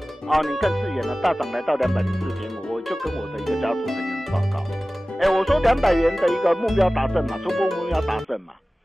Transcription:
0.00 0.13 B3 soft
0.00 0.12 D4 soft
0.00 0.13 F#4 soft
0.00 0.08 D5 medium
0.09 0.15 D5 medium
0.21 0.54 B3 soft
0.21 0.54 D4 soft
0.21 0.54 F#4 soft
0.43 0.61 C#5 medium
0.61 1.14 G1 medium
0.61 1.00 G3 medium
0.61 0.99 B4 medium
1.01 1.33 D4 soft
1.01 1.34 G4 soft
1.01 1.40 A4 medium
1.01 1.34 B4 soft
1.42 1.75 D4 soft
1.42 1.75 G4 soft
1.42 1.80 B4 medium
1.42 1.75 B4 soft
1.82 2.36 F#1 medium
1.82 2.22 F#3 medium
1.82 1.87 C#5 medium
1.88 1.96 C#5 soft
1.99 2.05 C#5 soft
2.07 2.12 C#5 soft
2.13 2.19 C#5 soft
2.21 2.55 E4 soft
2.21 2.55 F#4 soft
2.21 2.55 A#4 soft
2.21 2.27 C#5 soft
2.30 2.35 C#5 soft
2.36 2.41 C#5 soft
2.43 2.49 C#5 soft
2.50 2.57 C#5 soft
2.63 2.97 E4 soft
2.63 2.97 F#4 soft
2.63 2.97 A#4 soft
2.86 2.99 C#5 medium
3.00 3.06 C5 soft
3.05 3.59 D2 medium
3.05 3.45 D3 soft
3.05 3.37 B4 medium
3.38 3.46 B4 soft
3.46 3.79 C4 soft
3.46 3.79 D4 soft
3.46 3.79 F#4 soft
3.46 3.84 A4 medium
3.85 4.18 C4 soft
3.85 4.19 D4 soft
3.85 4.19 F#4 soft
3.85 4.25 E5 medium
4.26 4.80 G1 medium
4.26 4.67 G3 soft
4.26 4.34 D5 medium
4.36 4.42 D5 soft
4.43 4.50 D5 medium
4.51 4.57 D5 soft
4.58 4.64 D5 soft
4.65 5.00 D4 soft
4.65 5.01 G4 soft
4.65 4.71 D5 soft
4.69 5.01 B4 soft
4.69 4.80 D5 medium
4.81 4.88 D5 soft
4.89 4.93 D5 medium
4.95 5.02 D5 medium
5.08 5.40 D4 soft
5.08 5.40 G4 soft
5.08 5.41 B4 soft
5.26 5.46 C#5 medium
5.47 6.01 E1 medium
5.47 5.87 E3 soft
5.47 5.76 B4 medium
5.77 5.88 D5 medium
5.86 6.21 E4 soft
5.86 6.21 G4 soft
5.86 6.21 B4 soft
5.86 6.15 E5 medium
6.18 6.27 C#5 medium
6.28 6.61 E4 soft
6.28 6.61 G4 soft
6.28 6.68 B4 medium
6.28 6.61 B4 soft
6.68 7.22 A1 medium
6.68 7.08 A3 medium
6.68 7.26 E5 medium
7.09 7.42 E4 soft
7.09 7.43 A4 soft
7.09 7.43 C#5 soft
7.28 7.49 D5 medium
7.49 7.84 E4 soft
7.49 7.84 A4 soft
7.49 7.70 C#5 medium
7.49 7.84 C#5 soft
7.71 7.91 B4 medium
7.91 8.25 D2 medium
7.91 8.25 D3 medium
7.91 8.01 A4 medium
8.02 8.09 A4 soft
8.10 8.17 A4 soft
8.19 8.23 A4 medium

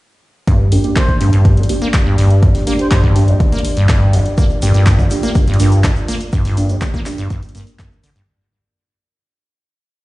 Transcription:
0.47 0.73 G2 medium
0.47 8.24 A#3 medium
0.47 8.24 D4 medium
0.47 4.34 G4 medium
0.47 8.24 D5 medium
0.47 kick loud
0.47 closed hi-hat medium
0.72 0.79 F2 loud
0.72 0.82 A#3 medium
0.72 0.82 D4 medium
0.72 0.82 G4 medium
0.72 open hi-hat loud
0.84 0.98 A#3 medium
0.84 0.98 D4 medium
0.84 0.98 G4 medium
0.84 closed hi-hat soft
0.96 1.03 A#3 loud
0.96 1.14 C5 medium
0.96 kick loud
0.96 clap loud
0.96 closed hi-hat medium
1.09 kick medium
1.21 1.31 G2 medium
1.21 1.67 A#3 medium
1.21 1.67 D4 medium
1.21 1.67 G4 medium
1.21 open hi-hat loud
1.33 1.59 G2 medium
1.33 closed hi-hat medium
1.45 kick loud
1.45 closed hi-hat medium
1.57 1.64 F2 loud
1.57 closed hi-hat soft
1.63 closed hi-hat medium
1.69 1.92 A#3 loud
1.69 1.92 D4 medium
1.69 1.92 G4 loud
1.69 open hi-hat loud
1.82 1.88 A#3 loud
1.82 closed hi-hat soft
1.94 kick loud
1.94 clap loud
1.94 closed hi-hat medium
2.06 2.16 G2 medium
2.18 2.44 G2 medium
2.18 open hi-hat loud
2.30 closed hi-hat medium
2.43 2.49 F2 loud
2.43 kick loud
2.43 closed hi-hat medium
2.55 open hi-hat medium
2.67 2.74 A#3 loud
2.67 2.77 A#3 loud
2.67 2.77 D4 medium
2.67 2.77 G4 loud
2.67 open hi-hat loud
2.79 3.01 A#3 medium
2.79 3.01 D4 medium
2.79 3.01 G4 loud
2.79 2.87 C5 medium
2.79 closed hi-hat soft
2.91 3.02 G2 medium
2.91 2.99 C5 medium
2.91 kick loud
2.91 clap loud
2.91 closed hi-hat medium
3.04 3.29 G2 medium
3.04 kick medium
3.16 3.38 A#3 medium
3.16 3.38 D4 medium
3.16 3.38 G4 loud
3.16 open hi-hat loud
3.28 3.35 F2 loud
3.28 closed hi-hat medium
3.40 kick loud
3.40 closed hi-hat medium
3.52 3.59 A#3 loud
3.52 closed hi-hat soft
3.59 closed hi-hat medium
3.65 open hi-hat loud
3.77 3.87 G2 medium
3.77 closed hi-hat medium
3.89 4.15 G2 medium
3.89 kick loud
3.89 clap loud
3.89 closed hi-hat medium
4.13 4.20 F2 loud
4.13 open hi-hat loud
4.26 closed hi-hat soft
4.38 4.45 A#3 loud
4.38 8.24 F4 medium
4.38 kick loud
4.38 closed hi-hat medium
4.38 shaker medium
4.50 shaker soft
4.62 4.72 G2 medium
4.62 4.73 A#3 medium
4.62 4.73 D4 medium
4.62 4.73 G4 medium
4.62 open hi-hat loud
4.62 shaker medium
4.74 5.00 G2 medium
4.74 4.88 A#3 medium
4.74 4.88 D4 medium
4.74 4.88 G4 medium
4.74 closed hi-hat soft
4.74 shaker soft
4.86 kick loud
4.86 clap loud
4.86 closed hi-hat medium
4.86 shaker medium
4.99 5.05 F2 loud
4.99 kick medium
4.99 shaker soft
5.11 5.57 A#3 medium
5.11 5.57 D4 medium
5.11 5.57 G4 medium
5.11 open hi-hat loud
5.11 shaker medium
5.23 5.30 A#3 loud
5.23 closed hi-hat soft
5.23 shaker soft
5.35 kick loud
5.35 closed hi-hat medium
5.35 shaker soft
5.47 5.58 G2 medium
5.47 closed hi-hat soft
5.47 shaker soft
5.54 closed hi-hat medium
5.60 5.86 G2 medium
5.60 5.82 A#3 loud
5.60 5.82 D4 medium
5.60 5.82 G4 loud
5.60 open hi-hat loud
5.60 shaker medium
5.72 closed hi-hat soft
5.72 shaker soft
5.84 5.91 F2 loud
5.84 kick loud
5.84 clap loud
5.84 closed hi-hat medium
5.84 shaker medium
5.96 shaker soft
6.08 6.15 A#3 loud
6.08 open hi-hat loud
6.08 shaker medium
6.21 closed hi-hat soft
6.21 shaker soft
6.33 6.43 G2 medium
6.33 kick loud
6.33 closed hi-hat medium
6.33 shaker medium
6.45 6.71 G2 medium
6.45 open hi-hat medium
6.45 shaker soft
6.57 6.68 A#3 loud
6.57 6.68 D4 medium
6.57 6.68 G4 loud
6.57 open hi-hat loud
6.57 shaker medium
6.69 6.76 F2 loud
6.69 6.92 A#3 medium
6.69 6.92 D4 medium
6.69 6.92 G4 loud
6.69 closed hi-hat soft
6.69 shaker soft
6.81 kick loud
6.81 clap loud
6.81 closed hi-hat medium
6.81 shaker medium
6.94 7.01 A#3 loud
6.94 kick medium
6.94 shaker soft
7.06 7.28 A#3 medium
7.06 7.28 D4 medium
7.06 7.28 G4 loud
7.06 clap medium
7.06 open hi-hat loud
7.06 shaker loud
7.18 7.28 G2 medium
7.18 closed hi-hat soft
7.18 shaker soft
7.30 7.41 G2 medium
7.30 kick loud
7.30 closed hi-hat medium
7.30 shaker soft
7.43 closed hi-hat soft
7.43 shaker soft
7.49 closed hi-hat medium
7.55 7.62 G2 loud
7.55 7.77 A#3 medium
7.55 7.77 D4 medium
7.55 7.77 A#4 medium
7.55 open hi-hat loud
7.55 shaker medium
7.67 closed hi-hat soft
7.67 shaker soft
7.79 7.86 G2 loud
7.79 kick loud
7.79 clap loud
7.79 closed hi-hat medium
7.79 shaker medium
7.92 shaker soft
8.04 8.10 D3 medium
8.04 open hi-hat loud
8.04 shaker medium
8.16 8.23 G2 medium
8.16 closed hi-hat soft
8.16 shaker soft

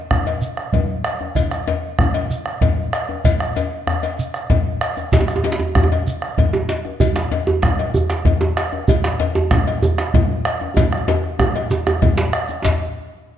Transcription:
0.11 bombo rim loud
0.11 bombo low medium
0.11 djembe bass medium
0.26 cowbell medium
0.26 djembe tone medium
0.41 shekere medium
0.57 bombo rim medium
0.57 djembe slap soft
0.73 bombo low medium
0.73 cowbell soft
0.73 djembe tone medium
0.73 djembe bass medium
1.04 bombo rim loud
1.04 cowbell soft
1.04 djembe slap soft
1.20 bombo rim soft
1.20 djembe tone medium
1.35 bombo rim soft
1.35 bombo low medium
1.35 cowbell medium
1.35 djembe bass medium
1.35 shekere medium
1.51 bombo rim medium
1.51 djembe slap soft
1.51 shekere soft
1.68 cowbell medium
1.68 djembe slap medium
1.68 djembe tone medium
1.99 bombo rim loud
1.99 bombo low loud
1.99 djembe bass medium
2.14 cowbell medium
2.14 djembe tone medium
2.30 shekere medium
2.46 bombo rim medium
2.46 djembe slap soft
2.61 bombo low loud
2.61 cowbell medium
2.61 djembe slap medium
2.61 djembe tone medium
2.61 djembe bass medium
2.93 bombo rim loud
2.93 cowbell medium
2.93 djembe slap soft
3.09 bombo rim soft
3.09 djembe tone medium
3.24 bombo low loud
3.24 cowbell medium
3.24 djembe slap soft
3.24 djembe bass medium
3.24 shekere medium
3.40 bombo rim medium
3.56 bombo rim soft
3.56 cowbell medium
3.56 djembe tone medium
3.56 shekere soft
3.87 bombo rim loud
3.87 djembe bass medium
4.03 cowbell medium
4.03 djembe slap soft
4.03 djembe tone medium
4.03 shekere soft
4.19 djembe slap soft
4.19 shekere medium
4.34 bombo rim medium
4.34 shekere soft
4.50 bombo rim soft
4.50 bombo low loud
4.50 cowbell medium
4.50 djembe slap medium
4.50 djembe tone medium
4.50 djembe bass medium
4.81 bombo rim loud
4.81 cowbell soft
4.81 shekere soft
4.97 djembe slap soft
4.97 djembe tone medium
4.97 shekere soft
5.12 bombo rim soft
5.12 bombo low loud
5.12 cowbell medium
5.12 djembe slap loud
5.12 djembe bass medium
5.12 shekere medium
5.21 djembe tone medium
5.28 bombo rim medium
5.28 shekere soft
5.36 djembe tone medium
5.44 cowbell medium
5.44 djembe slap medium
5.44 djembe tone medium
5.52 djembe slap loud
5.59 djembe tone medium
5.75 bombo rim loud
5.75 bombo low loud
5.75 djembe tone medium
5.75 djembe bass medium
5.83 djembe tone medium
5.91 cowbell soft
5.91 djembe tone medium
6.07 shekere medium
6.22 bombo rim medium
6.22 djembe slap soft
6.38 bombo low medium
6.38 cowbell medium
6.38 djembe slap medium
6.38 djembe tone medium
6.38 djembe bass medium
6.53 djembe tone loud
6.69 cowbell soft
6.69 djembe slap medium
6.69 djembe slap soft
6.85 bombo rim soft
6.85 djembe tone medium
7.00 bombo rim soft
7.00 bombo low loud
7.00 cowbell medium
7.00 djembe bass medium
7.00 shekere medium
7.16 bombo rim medium
7.16 djembe slap medium
7.16 djembe slap soft
7.16 shekere soft
7.32 cowbell medium
7.32 djembe slap medium
7.32 djembe tone medium
7.47 djembe tone loud
7.62 bombo rim loud
7.62 bombo low loud
7.62 djembe slap medium
7.62 djembe bass medium
7.79 cowbell medium
7.79 djembe tone medium
7.94 djembe bass medium
7.94 shekere medium
8.10 bombo rim medium
8.10 djembe slap soft
8.10 djembe slap medium
8.25 bombo low loud
8.25 cowbell soft
8.25 djembe slap medium
8.25 djembe tone medium
8.25 djembe bass medium
8.41 djembe tone loud
8.57 bombo rim loud
8.57 cowbell medium
8.57 djembe slap soft
8.57 djembe slap medium
8.73 bombo rim soft
8.73 djembe tone medium
8.88 bombo rim soft
8.88 bombo low loud
8.88 cowbell medium
8.88 djembe bass medium
8.88 shekere medium
9.04 bombo rim medium
9.04 djembe slap soft
9.04 djembe slap medium
9.04 shekere soft
9.20 cowbell medium
9.20 djembe slap medium
9.20 djembe tone medium
9.35 djembe tone loud
9.51 bombo rim loud
9.51 bombo low loud
9.51 djembe slap medium
9.51 djembe bass medium
9.67 cowbell medium
9.67 djembe tone medium
9.82 djembe bass medium
9.82 shekere medium
9.98 bombo rim medium
9.98 djembe slap medium
9.98 djembe slap soft
10.14 bombo low loud
10.14 cowbell medium
10.14 djembe slap medium
10.14 djembe tone medium
10.14 djembe bass medium
10.45 bombo rim loud
10.45 cowbell medium
10.45 djembe slap soft
10.61 bombo rim soft
10.61 djembe tone medium
10.77 bombo low loud
10.77 cowbell medium
10.77 djembe tone loud
10.77 djembe bass medium
10.77 shekere medium
10.93 bombo rim medium
11.08 cowbell medium
11.08 djembe slap medium
11.08 djembe tone loud
11.08 djembe tone medium
11.08 shekere soft
11.24 bombo rim soft
11.39 bombo rim loud
11.39 bombo low loud
11.39 djembe tone loud
11.39 djembe bass medium
11.55 cowbell medium
11.55 djembe slap soft
11.55 djembe tone medium
11.70 bombo rim soft
11.70 djembe slap soft
11.70 djembe tone loud
11.70 shekere medium
11.87 bombo rim medium
11.87 djembe tone loud
12.02 bombo low loud
12.02 cowbell medium
12.02 djembe slap medium
12.02 djembe tone medium
12.02 djembe bass medium
12.17 bombo rim soft
12.17 djembe slap soft
12.17 djembe slap loud
12.33 bombo rim loud
12.33 cowbell medium
12.33 shekere soft
12.48 bombo rim soft
12.48 djembe slap soft
12.48 djembe tone medium
12.48 shekere soft
12.64 bombo low medium
12.64 cowbell medium
12.64 djembe slap loud
12.64 djembe bass medium
12.64 shekere medium

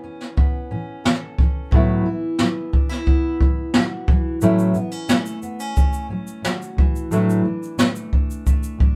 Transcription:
0.00 1.71 E3 medium
0.00 0.36 B3 medium
0.00 0.70 C#4 soft
0.20 snare soft
0.37 2.38 B3 medium
0.37 kick medium
0.71 0.98 A2 soft
0.71 1.00 E3 soft
0.71 1.38 C#4 medium
1.04 1.32 A2 medium
1.04 1.79 A4 medium
1.04 snare loud
1.08 1.34 E3 medium
1.39 1.66 A2 soft
1.39 1.79 C#4 soft
1.39 kick medium
1.43 1.68 E3 soft
1.71 2.05 A2 medium
1.71 4.07 E3 medium
1.71 2.07 F#3 medium
1.71 2.07 A3 medium
1.71 2.08 B3 medium
1.71 kick medium
1.76 2.08 E4 medium
2.06 2.33 A2 soft
2.06 2.72 E4 medium
2.39 2.67 A2 medium
2.39 3.05 B3 medium
2.39 snare medium
2.43 2.69 F#3 medium
2.73 2.89 D4 soft
2.73 kick medium
2.89 3.39 E4 soft
2.89 snare soft
3.06 4.15 B3 medium
3.06 kick medium
3.40 3.68 A2 soft
3.40 4.75 E4 soft
3.40 kick medium
3.45 3.70 F#3 soft
3.74 4.02 A2 medium
3.74 4.44 F#4 medium
3.74 snare loud
3.79 4.04 F#3 medium
4.08 4.36 A2 soft
4.08 4.41 E3 medium
4.08 kick loud
4.12 4.37 F#3 soft
4.41 4.75 A2 medium
4.41 6.78 E3 medium
4.41 4.76 F#3 medium
4.41 4.76 A3 medium
4.41 4.77 C#4 medium
4.41 4.77 E4 medium
4.41 shaker medium
4.59 shaker soft
4.74 5.03 A2 soft
4.74 4.92 B3 medium
4.74 shaker soft
4.92 5.42 C#4 soft
4.92 shaker soft
5.08 5.36 A2 medium
5.08 5.38 F#3 medium
5.08 5.76 A3 medium
5.08 snare loud
5.08 shaker medium
5.26 shaker soft
5.43 5.60 B3 medium
5.43 shaker soft
5.60 6.09 C#4 soft
5.60 shaker soft
5.76 7.79 A3 medium
5.76 kick medium
5.76 shaker medium
5.93 shaker soft
6.09 6.37 A2 soft
6.09 6.39 F#3 medium
6.09 6.85 C#4 medium
6.27 shaker soft
6.42 6.70 A2 medium
6.42 6.72 F#3 medium
6.42 7.15 F#4 medium
6.42 snare loud
6.42 shaker medium
6.62 shaker soft
6.77 7.05 A2 soft
6.77 7.12 E3 medium
6.77 7.06 F#3 soft
6.77 kick medium
6.96 shaker soft
7.11 7.44 A2 medium
7.11 8.95 E3 medium
7.11 7.46 F#3 medium
7.11 7.46 A3 medium
7.11 7.46 D4 medium
7.11 7.47 E4 medium
7.11 shaker medium
7.30 shaker soft
7.45 7.72 A2 soft
7.45 8.12 D4 medium
7.63 shaker soft
7.78 8.06 A2 medium
7.78 8.07 F#3 medium
7.78 8.47 A3 medium
7.78 snare loud
7.78 shaker medium
7.96 shaker soft
8.13 8.79 D4 medium
8.13 kick medium
8.30 shaker soft
8.47 8.95 A3 medium
8.47 kick medium
8.47 shaker medium
8.63 shaker soft
8.79 8.95 A2 soft
8.79 8.95 F#3 soft
8.79 8.95 D4 soft
8.79 kick medium

